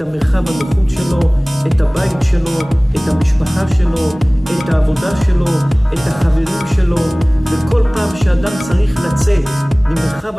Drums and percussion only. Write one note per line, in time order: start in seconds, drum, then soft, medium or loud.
0.21 kick loud
0.21 closed hi-hat medium
0.46 open hi-hat loud
0.61 closed hi-hat soft
0.61 high woodblock medium
0.71 kick loud
0.71 closed hi-hat medium
0.96 open hi-hat medium
1.11 closed hi-hat medium
1.21 kick loud
1.21 closed hi-hat medium
1.46 open hi-hat loud
1.61 closed hi-hat medium
1.71 kick loud
1.71 closed hi-hat medium
1.96 open hi-hat medium
2.11 closed hi-hat medium
2.21 kick loud
2.21 closed hi-hat medium
2.46 open hi-hat loud
2.60 closed hi-hat soft
2.60 high woodblock medium
2.71 kick loud
2.71 closed hi-hat medium
2.96 open hi-hat medium
3.11 closed hi-hat soft
3.21 kick loud
3.21 closed hi-hat medium
3.46 open hi-hat loud
3.60 closed hi-hat soft
3.71 kick loud
3.71 closed hi-hat medium
3.96 open hi-hat medium
4.10 closed hi-hat medium
4.21 kick loud
4.21 closed hi-hat medium
4.46 open hi-hat loud
4.61 closed hi-hat soft
4.61 high woodblock medium
4.71 kick loud
4.71 closed hi-hat medium
4.96 open hi-hat medium
5.11 closed hi-hat soft
5.21 kick loud
5.21 closed hi-hat medium
5.46 open hi-hat loud
5.60 closed hi-hat soft
5.71 kick loud
5.71 closed hi-hat medium
5.96 open hi-hat medium
6.11 closed hi-hat medium
6.21 kick loud
6.21 closed hi-hat medium
6.46 open hi-hat loud
6.61 high woodblock medium
6.71 kick loud
6.71 closed hi-hat medium
6.97 open hi-hat medium
7.11 closed hi-hat soft
7.21 kick loud
7.21 closed hi-hat medium
7.46 open hi-hat loud
7.61 closed hi-hat soft
7.71 kick loud
7.71 closed hi-hat medium
7.96 open hi-hat medium
8.11 closed hi-hat medium
8.21 kick loud
8.21 closed hi-hat medium
8.46 open hi-hat loud
8.60 high woodblock medium
8.71 kick loud
8.71 closed hi-hat medium
8.96 open hi-hat medium
9.11 closed hi-hat soft
9.21 kick loud
9.21 closed hi-hat medium
9.46 open hi-hat loud
9.60 closed hi-hat soft
9.71 kick loud
9.71 closed hi-hat medium
9.96 open hi-hat medium
10.10 closed hi-hat medium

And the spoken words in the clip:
המרחב הנוחות שלו, את הבית שלו, את המשפחה שלו, את העבודה שלו, את החברים שלו, וכל פעם שאדם צריך לצאת ממרחב